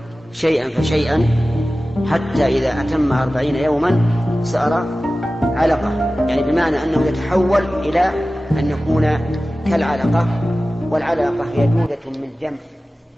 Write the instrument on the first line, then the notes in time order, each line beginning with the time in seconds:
felt piano
Already playing: A#2 F3 A#3 D4
0.78 D#1 D#2
1.16 A#2
1.55 D#3
1.96 G3
2.34 C2
2.72 G2
3.11 C3
3.49 D#3
3.89 A#1 A#2
4.27 F3
4.65 A#3
5.03 D4 A#5
5.23 G5
5.42 C2 C3 F5
5.62 D#5
5.81 G#3
6.00 F5
6.18 C4 D#5
6.37 D5
6.56 D#4
6.96 C2 C3
7.34 G3
7.73 D#4
8.11 G4
8.50 D#1 D#2
8.89 A#2
9.28 D#3
9.65 G3
10.03 A#1 A#2
10.42 F3
10.81 D#4
11.19 F4
11.57 A#1 A#2